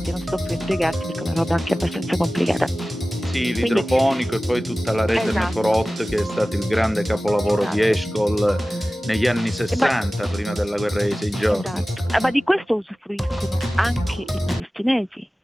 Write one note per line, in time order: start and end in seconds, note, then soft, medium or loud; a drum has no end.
0.00 12.27 F3 medium
0.00 12.27 C4 medium
0.00 12.27 D#4 medium
0.00 6.16 G#4 medium
0.00 sub drop medium
0.05 0.11 D#2 medium
0.05 closed hi-hat medium
0.05 tambourine soft
0.16 tambourine soft
0.27 0.31 C3 medium
0.27 0.45 D#5 medium
0.27 closed hi-hat medium
0.38 0.44 F2 medium
0.38 tambourine medium
0.49 0.55 A#2 medium
0.49 closed hi-hat medium
0.49 tambourine soft
0.60 0.72 F3 medium
0.60 snare soft
0.60 tambourine soft
0.71 0.77 D#2 medium
0.71 0.78 D#5 medium
0.71 closed hi-hat medium
0.82 0.88 C3 medium
0.82 0.89 D#5 medium
0.82 tambourine medium
0.93 0.99 F2 loud
0.93 1.37 C5 medium
0.93 closed hi-hat medium
0.93 tambourine soft
1.04 1.10 F3 medium
1.04 tambourine soft
1.15 1.19 C3 medium
1.15 closed hi-hat medium
1.26 1.32 F2 medium
1.26 tambourine medium
1.36 1.43 A#2 loud
1.36 closed hi-hat medium
1.36 tambourine soft
1.47 1.60 F2 medium
1.47 tambourine soft
1.58 1.65 D#2 medium
1.58 snare medium
1.58 closed hi-hat medium
1.69 1.78 F3 loud
1.69 tambourine medium
1.80 1.86 D#2 medium
1.80 closed hi-hat medium
1.80 tambourine soft
1.91 tambourine soft
2.02 2.06 C3 medium
2.02 closed hi-hat medium
2.13 2.19 F2 medium
2.13 tambourine medium
2.24 2.30 A#2 medium
2.24 closed hi-hat medium
2.24 tambourine soft
2.35 2.47 F3 medium
2.35 snare soft
2.35 tambourine soft
2.46 2.52 D#2 medium
2.46 open hi-hat medium
2.57 2.63 C3 medium
2.57 tambourine medium
2.68 2.74 F2 medium
2.68 closed hi-hat medium
2.68 tambourine soft
2.79 2.85 F3 medium
2.79 snare soft
2.79 tambourine soft
2.90 2.93 C3 medium
2.90 closed hi-hat medium
3.00 3.07 F2 medium
3.00 tambourine medium
3.11 3.18 A#2 loud
3.11 closed hi-hat medium
3.11 tambourine soft
3.22 3.35 F2 medium
3.22 snare soft
3.22 tambourine soft
3.33 3.40 D#2 medium
3.33 closed hi-hat medium
3.44 3.53 F3 medium
3.44 tambourine medium
3.55 3.62 D#2 medium
3.55 closed hi-hat medium
3.55 tambourine soft
3.67 tambourine soft
3.77 3.81 C3 medium
3.77 closed hi-hat medium
3.88 3.94 F2 medium
3.88 tambourine medium
3.99 4.05 A#2 medium
3.99 closed hi-hat medium
3.99 tambourine soft
4.10 4.22 F3 medium
4.10 snare soft
4.10 tambourine soft
4.21 4.27 D#2 medium
4.21 closed hi-hat medium
4.32 4.38 C3 medium
4.32 tambourine medium
4.43 4.49 F2 loud
4.43 closed hi-hat medium
4.43 tambourine soft
4.54 4.60 F3 medium
4.54 tambourine soft
4.65 4.69 C3 medium
4.65 closed hi-hat medium
4.76 4.82 F2 medium
4.76 tambourine medium
4.87 4.93 A#2 loud
4.87 closed hi-hat medium
4.87 tambourine soft
4.98 5.10 F2 medium
4.98 tambourine soft
5.09 5.15 D#2 medium
5.09 snare medium
5.09 closed hi-hat medium
5.14 snare medium
5.14 closed hi-hat medium
5.20 5.29 F3 loud
5.20 snare medium
5.20 closed hi-hat medium
5.20 tambourine medium
5.25 snare medium
5.25 closed hi-hat medium
5.30 5.54 D#2 medium
5.30 snare medium
5.30 closed hi-hat medium
5.30 tambourine soft
5.42 snare medium
5.42 closed hi-hat medium
5.42 tambourine soft
5.52 5.59 F3 medium
5.52 closed hi-hat medium
5.64 5.67 F3 medium
5.64 tambourine medium
5.74 5.81 F2 medium
5.74 closed hi-hat medium
5.74 tambourine soft
5.85 5.98 F3 medium
5.85 snare soft
5.85 tambourine soft
5.96 6.03 D#3 medium
5.96 open hi-hat medium
6.08 6.11 F1 medium
6.08 tambourine medium
6.18 6.24 F2 medium
6.18 12.29 A#4 medium
6.18 6.25 C5 medium
6.18 closed hi-hat medium
6.18 tambourine soft
6.29 6.36 F3 medium
6.29 6.36 C5 medium
6.29 snare soft
6.29 tambourine soft
6.40 6.44 C3 medium
6.40 closed hi-hat medium
6.51 6.57 F2 medium
6.51 tambourine medium
6.62 6.68 A#2 loud
6.62 closed hi-hat medium
6.62 tambourine soft
6.73 6.86 F2 medium
6.73 snare soft
6.73 tambourine soft
6.84 6.90 D#2 medium
6.84 closed hi-hat medium
6.95 7.04 F3 loud
6.95 tambourine medium
7.05 7.12 D#2 medium
7.05 closed hi-hat medium
7.05 tambourine soft
7.17 tambourine soft
7.28 7.32 C3 medium
7.28 7.45 D#5 medium
7.28 closed hi-hat medium
7.39 7.45 F2 medium
7.39 tambourine medium
7.49 7.56 A#2 medium
7.49 7.67 D#5 medium
7.49 closed hi-hat medium
7.49 tambourine soft
7.61 7.73 F3 medium
7.61 snare soft
7.61 tambourine soft
7.72 7.78 D#2 medium
7.72 closed hi-hat medium
7.83 7.89 C3 medium
7.83 tambourine medium
7.93 8.00 F2 loud
7.93 closed hi-hat medium
7.93 tambourine soft
8.05 8.11 F3 medium
8.05 tambourine soft
8.16 8.19 C3 medium
8.16 closed hi-hat medium
8.27 8.33 F2 medium
8.27 tambourine medium
8.37 8.44 A#2 loud
8.37 closed hi-hat medium
8.37 tambourine soft
8.48 8.61 F2 loud
8.48 8.55 C5 medium
8.48 tambourine soft
8.59 8.65 D#2 medium
8.59 8.66 C5 medium
8.59 snare soft
8.59 closed hi-hat medium
8.70 8.79 F3 loud
8.70 tambourine medium
8.81 8.87 D#2 medium
8.81 closed hi-hat medium
8.81 tambourine soft
8.92 tambourine soft
9.03 9.07 C3 medium
9.03 closed hi-hat medium
9.14 9.20 F2 medium
9.14 tambourine medium
9.25 9.31 A#2 loud
9.25 closed hi-hat medium
9.25 tambourine soft
9.36 9.48 F3 medium
9.36 snare soft
9.36 tambourine soft
9.47 9.53 D#2 medium
9.47 open hi-hat medium
9.58 9.64 C3 medium
9.58 tambourine medium
9.68 9.75 F2 loud
9.68 closed hi-hat medium
9.68 tambourine soft
9.79 9.86 F3 medium
9.79 snare soft
9.79 tambourine soft
9.90 9.94 C3 medium
9.90 closed hi-hat medium
10.01 10.08 F2 medium
10.01 tambourine medium
10.12 10.19 A#2 loud
10.12 closed hi-hat medium
10.12 tambourine soft
10.23 10.36 F2 medium
10.23 snare soft
10.23 tambourine soft
10.34 10.41 D#2 medium
10.34 closed hi-hat medium
10.45 10.55 F3 loud
10.45 tambourine medium
10.56 10.62 D#2 loud
10.56 closed hi-hat medium
10.56 tambourine soft
10.67 tambourine soft
10.78 10.82 C3 medium
10.78 closed hi-hat medium
10.89 10.95 F2 medium
10.89 tambourine medium
10.99 11.06 A#2 loud
10.99 closed hi-hat medium
10.99 tambourine soft
11.11 11.24 F3 medium
11.11 snare soft
11.11 tambourine soft
11.22 11.28 D#2 medium
11.22 closed hi-hat medium
11.32 11.39 C3 medium
11.32 snare soft
11.32 tambourine medium
11.43 11.50 F2 loud
11.43 closed hi-hat medium
11.43 tambourine soft
11.54 11.61 F3 medium
11.54 tambourine soft
11.66 11.70 C3 medium
11.66 closed hi-hat medium
11.76 11.83 F2 medium
11.76 tambourine medium
11.87 11.94 A#2 loud
11.87 closed hi-hat medium
11.87 tambourine soft
11.98 12.12 F2 loud
11.98 tambourine soft
12.10 12.16 D#2 medium
12.10 snare soft
12.10 closed hi-hat medium
12.20 12.30 F3 loud
12.20 tambourine medium
13.19 13.47 F1 loud
13.19 13.25 F2 loud
13.19 14.60 D#4 medium
13.19 14.60 F4 medium
13.19 14.60 G#4 loud
13.19 13.26 C5 medium
13.19 kick loud
13.19 closed hi-hat medium
13.19 tambourine soft
13.30 13.36 F3 medium
13.30 13.37 C5 medium
13.30 snare soft
13.40 13.45 C3 medium
13.40 closed hi-hat medium
13.40 tambourine medium
13.52 13.80 F1 medium
13.52 13.58 F2 loud
13.52 tambourine soft
13.62 13.69 A#2 loud
13.62 snare loud
13.62 clap loud
13.62 closed hi-hat medium
13.62 tambourine soft
13.75 13.87 F2 loud
13.75 snare soft
13.84 14.12 F1 medium
13.84 13.91 D#2 medium
13.84 closed hi-hat medium
13.84 tambourine medium
13.96 14.05 F3 loud
13.96 kick loud
13.96 tambourine soft
14.07 14.13 D#2 loud
14.07 closed hi-hat medium
14.07 tambourine soft
14.28 14.60 F1 medium
14.28 14.32 C3 medium
14.28 14.46 D#5 medium
14.28 closed hi-hat medium
14.28 tambourine medium
14.40 14.46 F2 medium
14.40 tambourine soft
14.50 14.57 A#2 loud
14.50 snare loud
14.50 clap loud
14.50 closed hi-hat medium
14.50 tambourine soft